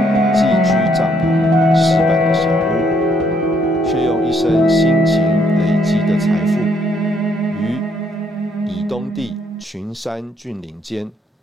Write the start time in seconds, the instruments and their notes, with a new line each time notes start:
Already playing: handpan C#3 E5, cello G#3
0.15 handpan F#5
0.34 handpan E5
0.51 cello F#3
0.70 handpan G5
0.86 cello E3, handpan G5
1.23 handpan E3 E4
1.43 handpan E5
1.52 handpan F#5
1.61 handpan E5
1.71 handpan F#5
1.81 handpan E5
1.91 handpan C#5
1.99 handpan B4 G5
2.10 handpan C#5
2.20 handpan B4
2.29 handpan C#5
2.39 handpan B4
2.50 handpan C#5
2.61 handpan B4 G5
2.71 handpan G#4
2.79 handpan E4
2.92 handpan F#4
3.01 handpan G#4
3.11 handpan F#4
3.20 handpan G#4 G5
3.31 handpan F#4
3.43 handpan E4
3.53 handpan F#4
3.63 handpan E4
3.75 handpan G#4
3.86 handpan F#4 G5
3.97 handpan E4
4.06 handpan F#4
4.18 handpan E4
4.30 handpan F#4
4.40 handpan E4
4.49 handpan E3 E4, cello G#3
4.55 handpan E5